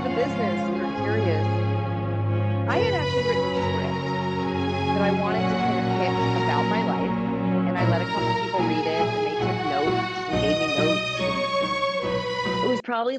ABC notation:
X:1
M:3/4
L:1/16
Q:1/4=71
K:F#
V:1 name="Violin section"
e3 g6- g z2 | b4 a4 g4 | f3 a6- a z2 | [K:B] a4 g4 f4 |
d'4 c'4 b4 |]
V:2 name="Violin section"
E3 G6- G z2 | B4 A4 G4 | F3 A6- A z2 | [K:B] A4 G4 F4 |
d4 c4 B4 |]
V:3 name="Viola section"
[E,C]2 [E,C]4 [E,C]4 [E,C]2 | z2 [F,C]4 [F,C]4 [F,C]2 | [F,C]2 [F,C]4 [F,C]4 [F,C]2 | [K:B] [F,E]2 [F,E]2 [F,E]2 [F,E]2 [F,E]2 [F,E]2 |
[F,D]2 [F,D]2 [F,D]2 [F,D]2 [F,D]2 [F,D]2 |]
V:4 name="Cello section" clef=bass
G,,4 G,,4 G,,4 | F,,4 F,,4 F,,4 | A,,4 A,,4 A,,4 | [K:B] A,,2 A,,2 A,,2 A,,2 A,,2 A,,2 |
B,,2 B,,2 B,,2 B,,2 B,,2 B,,2 |]
V:5 name="Double bass section" clef=bass
G,,,4 G,,,4 G,,,4 | F,,,4 F,,,4 F,,,4 | A,,,4 A,,,4 A,,,4 | [K:B] A,,,2 A,,,2 A,,,2 A,,,2 A,,,2 A,,,2 |
B,,,2 B,,,2 B,,,2 B,,,2 B,,,2 B,,,2 |]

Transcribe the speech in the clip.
the business and they're curious. I had actually written a script that I wanted to kind of pitch about my life. And I let a couple people read it and they took notes and gave me notes. And it was probably